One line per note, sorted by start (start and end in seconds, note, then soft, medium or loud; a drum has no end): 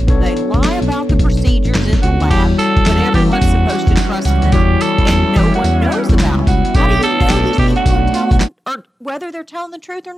0.07 0.23 B1 loud
0.07 2.26 B3 medium
0.07 2.26 D4 medium
0.07 2.27 A4 medium
0.07 2.27 C#5 medium
0.07 kick loud
0.07 closed hi-hat medium
0.26 closed hi-hat medium
0.37 closed hi-hat medium
0.54 0.62 D2 medium
0.54 kick medium
0.54 closed hi-hat soft
0.64 snare loud
0.64 clap loud
0.64 closed hi-hat medium
0.82 0.90 B1 medium
0.82 closed hi-hat medium
0.92 closed hi-hat medium
1.09 1.18 D2 medium
1.09 kick medium
1.09 closed hi-hat medium
1.19 1.43 B1 medium
1.19 kick loud
1.19 closed hi-hat medium
1.37 closed hi-hat medium
1.47 kick loud
1.47 closed hi-hat medium
1.65 1.73 A1 medium
1.65 closed hi-hat medium
1.74 1.90 F#1 medium
1.74 snare loud
1.74 clap medium
1.74 closed hi-hat medium
1.93 kick medium
1.93 snare medium
1.93 closed hi-hat medium
2.02 2.18 C#2 medium
2.02 2.28 F#4 loud
2.02 closed hi-hat medium
2.20 2.29 D2 medium
2.20 closed hi-hat medium
2.30 2.54 E2 loud
2.30 6.71 E3 medium
2.30 4.48 G3 medium
2.30 6.71 G3 medium
2.30 8.49 B3 medium
2.30 6.71 C#4 medium
2.30 4.49 E4 medium
2.30 4.51 F#4 medium
2.30 4.49 F#4 medium
2.30 2.43 G4 loud
2.30 4.50 C#5 medium
2.30 kick loud
2.30 closed hi-hat medium
2.30 crash medium
2.30 tambourine medium
2.59 3.10 A4 loud
2.59 closed hi-hat medium
2.59 tambourine medium
2.76 2.80 E2 soft
2.76 kick loud
2.76 closed hi-hat medium
2.86 3.01 E2 loud
2.86 snare loud
2.86 clap loud
2.86 closed hi-hat medium
2.86 tambourine medium
3.14 3.29 E3 loud
3.14 3.23 G4 loud
3.14 kick medium
3.14 open hi-hat medium
3.32 4.11 F#4 loud
3.32 closed hi-hat medium
3.41 3.65 E2 loud
3.41 kick medium
3.41 closed hi-hat medium
3.41 tambourine medium
3.69 closed hi-hat medium
3.69 tambourine medium
3.87 3.96 E2 medium
3.87 kick loud
3.87 closed hi-hat medium
3.96 snare loud
3.96 clap loud
3.96 closed hi-hat medium
3.96 tambourine loud
4.25 4.40 C#2 medium
4.25 4.54 F#4 medium
4.25 closed hi-hat medium
4.25 tambourine medium
4.42 4.54 D2 medium
4.42 closed hi-hat medium
4.52 4.76 E2 loud
4.52 6.71 G3 medium
4.52 6.73 E4 medium
4.52 6.71 E4 medium
4.52 6.71 F#4 medium
4.52 4.82 G4 loud
4.52 6.72 C#5 medium
4.52 kick loud
4.52 closed hi-hat medium
4.52 tambourine medium
4.81 5.39 A4 loud
4.81 closed hi-hat medium
4.81 tambourine medium
4.98 5.03 E2 soft
4.98 kick medium
4.98 closed hi-hat medium
5.08 5.24 E2 medium
5.08 snare loud
5.08 clap loud
5.08 closed hi-hat medium
5.08 tambourine medium
5.36 5.51 E3 loud
5.36 5.55 G4 medium
5.36 kick medium
5.36 open hi-hat medium
5.54 6.07 F#4 medium
5.54 closed hi-hat medium
5.64 5.87 E2 loud
5.64 closed hi-hat medium
5.64 tambourine medium
5.92 closed hi-hat medium
5.92 tambourine medium
6.09 6.18 E2 medium
6.09 kick loud
6.09 closed hi-hat medium
6.19 6.43 C#2 medium
6.19 snare loud
6.19 clap loud
6.19 closed hi-hat medium
6.19 tambourine loud
6.47 6.62 C#2 medium
6.47 6.77 F#4 loud
6.47 kick loud
6.47 closed hi-hat medium
6.47 tambourine medium
6.65 closed hi-hat medium
6.75 6.98 B1 loud
6.75 8.49 A3 medium
6.75 8.49 B3 medium
6.75 8.49 D4 medium
6.75 7.03 G4 loud
6.75 8.49 A4 medium
6.75 8.49 C#5 medium
6.75 kick loud
6.75 closed hi-hat medium
6.75 tambourine medium
7.03 7.55 A4 loud
7.03 closed hi-hat medium
7.03 tambourine medium
7.20 7.25 B1 soft
7.20 kick medium
7.20 closed hi-hat soft
7.29 7.45 B1 loud
7.29 snare loud
7.29 clap medium
7.29 closed hi-hat medium
7.29 tambourine medium
7.58 7.73 B2 loud
7.58 7.67 G4 loud
7.58 kick medium
7.58 open hi-hat medium
7.76 8.49 F#4 loud
7.76 closed hi-hat medium
7.86 8.09 B1 loud
7.86 kick medium
7.86 closed hi-hat medium
7.86 tambourine medium
8.14 closed hi-hat medium
8.14 tambourine medium
8.31 8.40 B1 medium
8.31 kick loud
8.31 closed hi-hat medium
8.40 snare loud
8.40 clap loud
8.40 closed hi-hat medium
8.40 tambourine loud